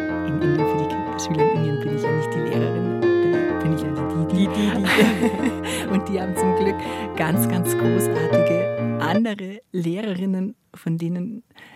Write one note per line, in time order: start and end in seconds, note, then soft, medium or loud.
0.00 0.89 D#4 medium
0.09 0.56 F2 medium
0.41 0.58 F4 medium
0.58 1.05 F2 medium
0.58 1.37 A4 loud
0.91 1.54 D#4 soft
1.06 1.54 F2 medium
1.06 1.53 C4 medium
1.39 1.55 A4 loud
1.55 2.03 A#2 medium
1.55 2.03 G#4 loud
1.87 3.49 G#3 soft
2.04 2.51 A#2 medium
2.04 2.52 A#4 medium
2.34 2.84 F4 soft
2.52 3.00 A#2 medium
2.52 3.00 G#4 loud
2.85 3.02 F4 soft
3.02 3.32 G#2 medium
3.02 3.49 F4 medium
3.32 3.48 G2 medium
3.32 5.37 D#4 medium
3.48 3.96 F2 medium
3.48 3.80 C4 soft
3.80 4.28 C4 soft
3.97 4.44 F2 medium
4.29 4.45 C4 medium
4.44 4.90 F2 medium
4.44 4.75 C4 medium
4.76 4.90 C4 soft
4.91 5.37 F2 medium
4.91 5.38 C4 medium
5.21 5.38 A4 soft
5.38 5.86 F2 medium
5.38 6.18 D#4 medium
5.71 6.84 C4 medium
5.87 6.34 F2 medium
6.20 6.66 D#4 medium
6.36 6.83 F2 medium
6.36 7.14 A4 medium
6.67 7.31 D#4 medium
6.84 7.33 F2 medium
6.84 7.31 C4 medium
7.15 7.31 G4 soft
7.33 7.79 A#2 medium
7.33 7.83 G#4 soft
7.65 8.13 F4 medium
7.80 8.29 A#2 medium
7.85 8.59 G#4 medium
8.15 8.31 A#4 loud
8.29 8.76 A#2 medium
8.29 9.10 D5 loud
8.61 9.20 G#4 medium
8.77 9.20 A#2 medium
8.77 9.20 D4 soft
9.14 9.20 D5 loud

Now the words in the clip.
in Indien, für die Schüler in Indien bin ich ja nicht die Lehrerin, da bin ich ja die Didi. Die Didi. und die haben zum Glück ganz, ganz großartige andere Lehrerinnen, von denen